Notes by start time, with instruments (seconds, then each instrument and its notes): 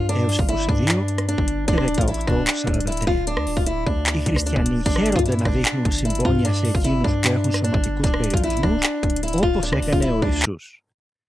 Already playing: 808-style bass G2
0.09 steel-string acoustic guitar D4, closed hi-hat
0.29 open hi-hat
0.39 808-style bass G1, steel-string acoustic guitar F4, kick
0.49 steel-string acoustic guitar E4, closed hi-hat
0.69 808-style bass G2, steel-string acoustic guitar D4, kick
0.88 clap, closed hi-hat
1.08 closed hi-hat
1.18 cross-stick, closed hi-hat
1.28 steel-string acoustic guitar D4, closed hi-hat
1.38 808-style bass G1, kick
1.48 closed hi-hat
1.68 808-style bass D1, steel-string acoustic guitar D4, kick, closed hi-hat
1.78 cross-stick
1.88 closed hi-hat
1.94 808-style bass A1, steel-string acoustic guitar F4, kick, closed hi-hat
2.01 closed hi-hat
2.08 steel-string acoustic guitar E4, closed hi-hat
2.14 closed hi-hat
2.21 closed hi-hat
2.27 808-style bass C1, steel-string acoustic guitar D4, kick, cross-stick
2.47 clap, closed hi-hat
2.67 808-style bass D1, kick, closed hi-hat
2.74 closed hi-hat
2.81 closed hi-hat
2.87 steel-string acoustic guitar E4, closed hi-hat
2.92 closed hi-hat
2.97 closed hi-hat
3.02 closed hi-hat
3.07 808-style bass D1, steel-string acoustic guitar F4, kick
3.27 steel-string acoustic guitar D4, closed hi-hat
3.37 808-style bass D2, cross-stick
3.47 808-style bass D1, open hi-hat
3.57 808-style bass D1, steel-string acoustic guitar F4, kick
3.66 steel-string acoustic guitar E4, closed hi-hat
3.86 808-style bass D2, steel-string acoustic guitar D4, kick
4.06 clap, closed hi-hat
4.26 808-style bass D2, kick, closed hi-hat
4.36 cross-stick
4.46 steel-string acoustic guitar D4, closed hi-hat
4.56 808-style bass D1, kick
4.66 closed hi-hat
4.86 808-style bass G1, steel-string acoustic guitar D4, kick, closed hi-hat
4.96 cross-stick
5.06 closed hi-hat
5.12 808-style bass G2, steel-string acoustic guitar F4, kick, closed hi-hat
5.19 closed hi-hat
5.26 steel-string acoustic guitar E4, closed hi-hat
5.32 closed hi-hat
5.39 closed hi-hat
5.45 808-style bass G1, steel-string acoustic guitar D4, kick, cross-stick
5.65 clap, closed hi-hat
5.85 808-style bass G1, kick, closed hi-hat
5.92 closed hi-hat
5.98 closed hi-hat
6.05 steel-string acoustic guitar E4, closed hi-hat
6.10 closed hi-hat
6.15 closed hi-hat
6.20 closed hi-hat
6.25 808-style bass G2, steel-string acoustic guitar F4, kick
6.45 steel-string acoustic guitar D4, closed hi-hat
6.65 open hi-hat
6.75 808-style bass G1, steel-string acoustic guitar F4, kick
6.84 steel-string acoustic guitar E4, closed hi-hat
7.04 808-style bass G2, steel-string acoustic guitar D4, kick
7.24 clap, closed hi-hat
7.44 closed hi-hat
7.54 cross-stick, closed hi-hat
7.64 steel-string acoustic guitar D4, closed hi-hat
7.74 808-style bass G1, kick
7.84 closed hi-hat
8.03 808-style bass D1, steel-string acoustic guitar D4, kick, closed hi-hat
8.14 cross-stick
8.24 closed hi-hat
8.30 808-style bass A1, steel-string acoustic guitar F4, kick, closed hi-hat
8.37 closed hi-hat
8.44 steel-string acoustic guitar E4, closed hi-hat
8.50 closed hi-hat
8.57 closed hi-hat
8.63 808-style bass C1, steel-string acoustic guitar D4, kick, cross-stick
8.83 clap, closed hi-hat
9.03 808-style bass D1, kick, closed hi-hat
9.10 closed hi-hat
9.16 closed hi-hat
9.23 steel-string acoustic guitar E4, closed hi-hat
9.28 closed hi-hat
9.33 closed hi-hat
9.38 closed hi-hat
9.43 808-style bass D1, steel-string acoustic guitar F4, kick
9.63 steel-string acoustic guitar D4, closed hi-hat
9.73 808-style bass D2, cross-stick
9.82 808-style bass D1, open hi-hat
9.92 808-style bass D1, steel-string acoustic guitar F4, kick
10.02 steel-string acoustic guitar E4, closed hi-hat
10.22 808-style bass D2, steel-string acoustic guitar D4, kick
10.42 clap, closed hi-hat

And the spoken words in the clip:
έως 22 και 18, 43. Οι χριστιανοί χαίρονται να δείχνουν συμπόνια σε εκείνους που έχουν σωματικούς περιορισμούς, όπως έκανε ο Ιησούς.